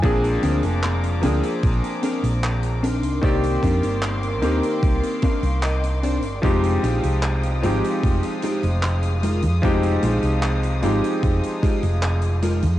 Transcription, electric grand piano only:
\new Staff \with { instrumentName = "Electric grand piano" } { \time 4/4 \key f \dorian \tempo 4 = 75 <f bes c' d' aes'>4. <f bes c' d' aes'>2 r8 | <ees bes c' g' d''>4. <ees bes c' g'>2~ <ees bes c' g'>8 | <f aes c' ees' g'>4. <f aes c' ees' g'>2~ <f aes c' ees' g'>8 | <f aes c' ees' g'>4. <f aes c' ees' g'>2~ <f aes c' ees' g'>8 | }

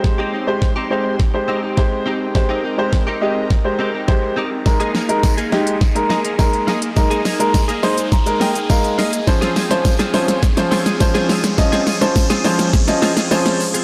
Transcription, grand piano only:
\new Staff \with { instrumentName = "Grand piano" } { \time 4/4 \key aes \major \tempo 4 = 104 << { r1 | r1 | r1 | r4. c'''8 bes''8 g''8 f''8 ees''8 |
r1 | r1 | } \\ { <aes g' c''>8 r16 <aes g' c''>8 r16 <aes g' c''>8 r16 <aes g' c''>8 r16 <aes g' c''>8 r8 | <aes g' c''>8 r16 <aes g' c''>8 r16 <aes g' ees''>8 r16 <aes g' c''>8 r16 <aes g' c''>8 r8 | <aes ees' bes'>8 r16 <aes ees' bes'>8 r16 <aes ees' g'>8 r16 <aes ees' bes'>8 r16 <aes ees' bes'>8 r8 | <aes ees' bes'>8 r16 <aes ees' bes'>8 r16 <aes ees' c''>8 r16 <aes ees' bes'>8 r16 <aes ees' bes'>8 r8 |
<f des' c''>8 r16 <f des' c''>8 r16 <f des' c''>8 r16 <f des' c''>8 r16 <f des' c''>8 r8 | <f des' ees''>8 r16 <f des' c''>8 r16 <f des' c''>8 r16 <f des' ees''>8 r16 <f des' c''>8 r8 | } >> }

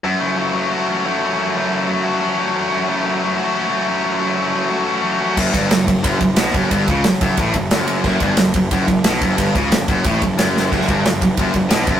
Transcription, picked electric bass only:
\new Staff \with { instrumentName = "Picked electric bass" } { \clef bass \time 4/4 \key fis \minor \tempo 4 = 180 r1 | r1 | r1 | r1 |
fis,,8 g,,8 fis,,8 fis,,8 fis,,8 fis,,8 b,,8 fis,,8 | g,,8 cis,8 fis,,8 fis,,8 a,,8 fis,,8 fis,,4 | fis,,8 g,,8 fis,,8 fis,,8 fis,,8 fis,,8 b,,8 fis,,8 | g,,8 cis,8 fis,,8 fis,,8 a,,8 fis,,8 fis,,4 |
fis,,8 g,,8 fis,,8 fis,,8 fis,,8 fis,,8 b,,8 fis,,8 | }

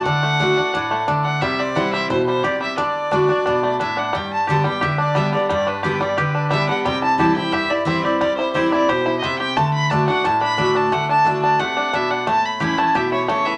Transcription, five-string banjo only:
\new Staff \with { instrumentName = "Five-string banjo" } { \time 4/4 \key d \mixolydian \tempo 4 = 177 <a d'>8 a8 d'8 d'8 d'8 a8 d'8 d'8 | g8 c'8 e'8 g8 e'8 g8 g'8 g8 | d'4 d'8 d'8 d'8 a8 d'8 d'8 | g4 g'8 g8 g'8 d'8 g8 d8 |
g8 d'8 g'8 g8 g'8 d'8 g8 d8 | g8 e'8 g'8 e'8 g'8 e'8 c'8 g'8 | g8 e'8 g'8 e'8 g'8 e'8 c'8 g'8 | a4 d'8 d'8 a8 d'8 d'8 d'8 |
a8 d'8 d'8 d'8 a8 d'8 d'8 d'8 | a4 g'8 a8 g'8 e'8 a8 e8 | }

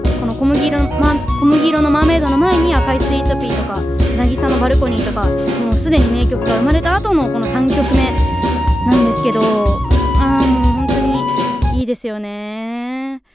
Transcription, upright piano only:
\new Staff \with { instrumentName = "Upright piano" } { \time 4/4 \key cis \mixolydian \tempo 4 = 122 <dis' fis' b' dis''>8. r16 <dis' fis' b' dis''>4. r4 <dis' fis' b' dis''>8 | <cis' fis' gis' cis''>8. r16 <cis' fis' gis' cis''>4 <cis' eis' gis' cis''>4~ <cis' eis' gis' cis''>16 r16 <cis' eis' gis' cis''>8 | <cis' eis' gis' cis''>8 r16 <cis' eis' gis' cis''>4~ <cis' eis' gis' cis''>16 r8 <cis' eis' gis' cis''>4~ <cis' eis' gis' cis''>16 r16 | <cis' eis' gis' cis''>8 r16 <cis' eis' gis' b' cis''>4~ <cis' eis' gis' b' cis''>16 r8 <cis' eis' gis' cis''>4~ <cis' eis' gis' cis''>16 r16 |
<cis' dis' fis' ais' cis''>4. r8 <cis' dis' fis' ais' cis''>4. r8 | <b cis' fis' gis' b'>4. r8 <b cis' fis' gis' b'>4. r8 | }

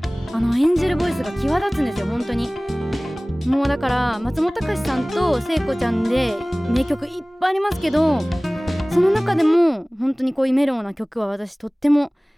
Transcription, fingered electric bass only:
\new Staff \with { instrumentName = "Fingered electric bass" } { \clef bass \time 4/4 \key f \mixolydian \tempo 4 = 125 f,,8 r16 c,16 r8 f,,8 f,8 r16 f,,8 r16 ees,16 r16 | ees,8 r16 bes,,16 r8 ees,8 ees8 r16 ees,8 r16 des,16 r16 | des,8 r16 aes,,16 r8 des,8 des8 r16 des,8 r16 f,16 r16 | f,8 r16 c,16 r8 f,8 r2 |
f,16 r16 f,4 f16 r16 f,16 r16 f16 r16 bes,8 r8 | }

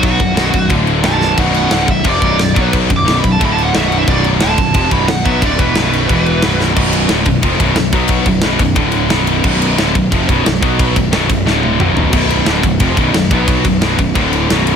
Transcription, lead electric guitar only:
\new Staff \with { instrumentName = "Lead electric guitar" } { \time 4/4 \key b \phrygian \tempo 4 = 178 fis'2 r4 a''4 | fis''8 fis''8 fis''8 e''8 d''2 | \tuplet 3/2 { r4 d'''8~ d'''8 b''8 a''8 b''8 a''8 fis''8 e''8 fis''8 e''8 } | d''8 r8 a''4. b''8 fis''8 e''8 |
d''8 b'2. r8 | r1 | r1 | r1 |
r1 | r1 | r1 | }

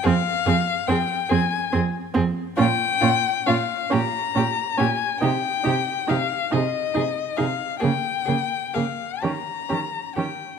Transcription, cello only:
\new Staff \with { instrumentName = "Cello" } { \clef bass \time 6/8 \key bes \dorian \tempo 4. = 46 f,8 f,8 f,8 f,8 f,8 f,8 | bes,8 bes,8 bes,8 bes,8 bes,8 bes,8 | c8 c8 c8 c8 c8 c8 | des8 des8 des8 ees8 ees8 ees8 | }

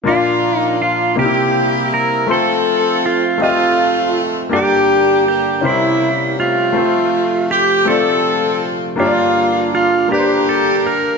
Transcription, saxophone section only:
\new Staff \with { instrumentName = "Saxophone section" } { \time 6/8 \key f \mixolydian \tempo 4. = 54 << { f'4 f'8 g'4 bes'8 | a'4 f'8 f'4 r8 | g'4 g'8 e'4 f'8~ | f'4 g'8 a'4 r8 |
f'4 f'8 g'4 bes'8 | } \\ { <bes d'>4. <bes e'>4. | <c' f'>4. <a c'>4. | <bes d'>4. <g bes>4 <a c'>8~ | <a c'>4 r8 <c' f'>4. |
<bes d'>4. <bes d'>4. | } >> }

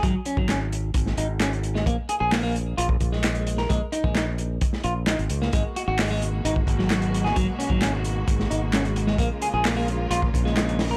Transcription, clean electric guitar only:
\new Staff \with { instrumentName = "Clean electric guitar" } { \time 4/4 \key gis \dorian \tempo 4 = 131 fis16 r16 cis'16 fis16 cis'16 r4 r16 dis'16 r16 cis'16 r8 gis16 | ais16 r16 gis'16 gis'16 ais16 ais16 r8 eis'16 r8 gis4 ais'16 | gis16 r16 dis'16 gis16 dis'16 r4 r16 eis'16 r16 dis'16 r8 ais16 | gis16 r16 fis'16 fis'16 gis16 gis16 r8 dis'16 r8 fis4 gis'16 |
fis16 r16 cis'16 fis16 cis'16 r4 r16 dis'16 r16 cis'16 r8 gis16 | ais16 r16 gis'16 gis'16 ais16 ais16 r8 eis'16 r8 gis4 ais'16 | }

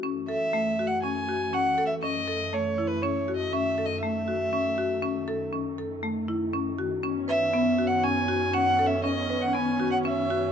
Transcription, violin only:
\new Staff \with { instrumentName = "Violin" } { \time 7/4 \key fis \dorian \tempo 4 = 120 r8 e''8~ \tuplet 3/2 { e''4 fis''8 } gis''4 \tuplet 3/2 { fis''4 e''8 } dis''4 \tuplet 3/2 { cis''4 b'8 cis''4 dis''8 } | \tuplet 3/2 { e''4 dis''8 } e''2. r2. | r8 e''8~ \tuplet 3/2 { e''4 fis''8 } gis''4 \tuplet 3/2 { fis''4 e''8 } dis''8. fis''16 gis''8. fis''16 e''4 | }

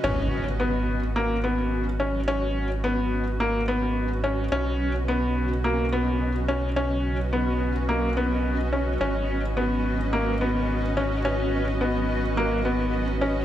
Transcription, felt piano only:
\new Staff \with { instrumentName = "Felt piano" } { \time 4/4 \key gis \minor \tempo 4 = 107 cis'4 b4 ais8 b4 cis'8 | cis'4 b4 ais8 b4 cis'8 | cis'4 b4 ais8 b4 cis'8 | cis'4 b4 ais8 b4 cis'8 |
cis'4 b4 ais8 b4 cis'8 | cis'4 b4 ais8 b4 cis'8 | }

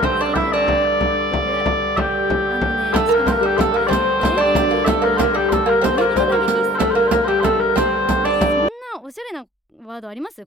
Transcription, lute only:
\new Staff \with { instrumentName = "Lute" } { \time 6/8 \key g \minor \tempo 4. = 124 c'8 d'8 e'8 d'4.~ | d'2. | g2 r4 | a8 bes4 g8 a8 bes8 |
c'4 c'8 d'4 bes8 | a8 bes8 bes8 g4 bes8 | c'8 bes4 bes4 r8 | a8 bes8 bes8 g8 a4 |
c'4. d'4. | }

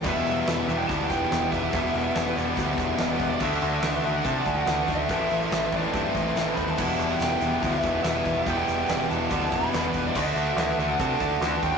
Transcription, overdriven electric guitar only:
\new Staff \with { instrumentName = "Overdriven electric guitar" } { \clef bass \time 4/4 \key e \minor \tempo 4 = 143 <e, b, e g b e'>4. <e, b, e g b e'>4. <e, b, e g b e'>4 | <e, b, e g b e'>4. <e, b, e g b e'>4. <e, b, e g b e'>4 | <d a d' fis'>4. <d a d' fis'>4. <d a d' fis'>4 | <a, e a c' e'>4. <a, e a c' e'>4. <a, e a c' e'>4 |
<e, b, e g b e'>4. <e, b, e g b e'>4. <e, b, e g b e'>4 | <e, b, e g b e'>4. <e, b, e g b e'>4. <e, b, e g b e'>4 | <d a d' fis'>4. <d a d' fis'>4. <d a d' fis'>4 | }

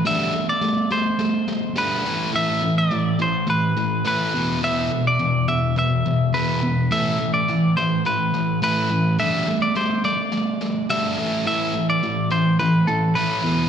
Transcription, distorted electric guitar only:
\new Staff \with { instrumentName = "Distorted electric guitar" } { \clef bass \time 4/4 \key a \minor \tempo 4 = 105 <g a d'>8 <g a>8 <g a>8 <g a>8 <g a>8 <g a>8 <g a d'>8 <a, e a>8 | <a, e a>8 <a, e>8 <a, e>8 <a, e>8 <a, e>8 <a, e>8 <a, e a>8 <e, b, e>8 | <e, b, e>8 <e, b,>8 <e, b,>8 <e, b,>8 <e, b,>8 <e, b,>8 <e, b, e>8 <e, b,>8 | <a, e a>8 <a, e>8 <a, e>8 <a, e>8 <a, e>8 <a, e>8 <a, e a>8 <a, e>8 |
<g a d'>8 <g a>8 <g a>8 <g a>8 <g a>8 <g a>8 <g a d'>8 <a, e a>8 | <a, e a>8 <a, e>8 <a, e>8 <a, e>8 <a, e>8 <a, e>8 <a, e a>8 <e, b, e>8 | }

